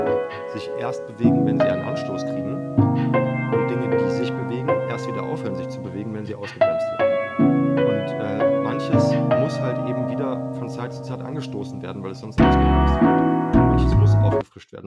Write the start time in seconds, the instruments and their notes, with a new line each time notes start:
Already playing: felt piano G#4 C#5
0.06 felt piano B4
1.23 felt piano C#3 E3 B3
1.60 felt piano D#5
2.77 felt piano C3 D#3 A#3
3.14 felt piano C5
3.52 felt piano A#4
3.92 felt piano A#4
4.68 felt piano C5
6.61 felt piano E5
6.99 felt piano C#5
7.38 felt piano C#3 E3 B3
7.77 felt piano B4
8.40 felt piano C#5
8.93 felt piano C3 D#3 A#3 D5
9.31 felt piano D#5
12.38 upright bass C#2, felt piano E3 B3 C#4 D#4
12.42 felt piano F#4
13.01 felt piano E3 B3 C#4 D#4 F#4
13.53 upright bass B1, felt piano E3 B3 C#4 D#4 F#4
13.92 upright bass G#1
14.31 felt piano G#4 C#5